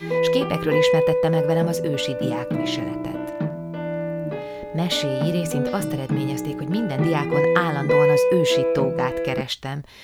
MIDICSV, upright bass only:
0, 0, Header, 1, 2, 480
1, 0, Start_track
1, 0, Tempo, 598802
1, 2733, Time_signature, 12, 3, 24, 8
1, 7542, End_track
2, 0, Start_track
2, 0, Title_t, "Upright bass"
2, 0, Program_c, 0, 32
2, 0, Note_on_c, 0, 40, 87
2, 561, Note_off_c, 0, 40, 0
2, 561, Note_on_c, 0, 35, 76
2, 1137, Note_off_c, 0, 35, 0
2, 1291, Note_on_c, 0, 40, 85
2, 1482, Note_off_c, 0, 40, 0
2, 1768, Note_on_c, 0, 35, 79
2, 1865, Note_off_c, 0, 35, 0
2, 2008, Note_on_c, 0, 35, 92
2, 2582, Note_off_c, 0, 35, 0
2, 2728, Note_on_c, 0, 40, 92
2, 3454, Note_off_c, 0, 40, 0
2, 3454, Note_on_c, 0, 35, 80
2, 4026, Note_off_c, 0, 35, 0
2, 4174, Note_on_c, 0, 40, 91
2, 4364, Note_off_c, 0, 40, 0
2, 4646, Note_on_c, 0, 35, 77
2, 4744, Note_off_c, 0, 35, 0
2, 4884, Note_on_c, 0, 35, 90
2, 5459, Note_off_c, 0, 35, 0
2, 5599, Note_on_c, 0, 40, 93
2, 6319, Note_off_c, 0, 40, 0
2, 6319, Note_on_c, 0, 35, 80
2, 6894, Note_off_c, 0, 35, 0
2, 7041, Note_on_c, 0, 40, 84
2, 7235, Note_off_c, 0, 40, 0
2, 7517, Note_on_c, 0, 35, 75
2, 7542, Note_off_c, 0, 35, 0
2, 7542, End_track
0, 0, End_of_file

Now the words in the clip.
és képekről ismertette meg velem az ősi diák viseletet. Meséi részint azt eredményezték, hogy minden diákon állandóan az ősi tógát kerestem,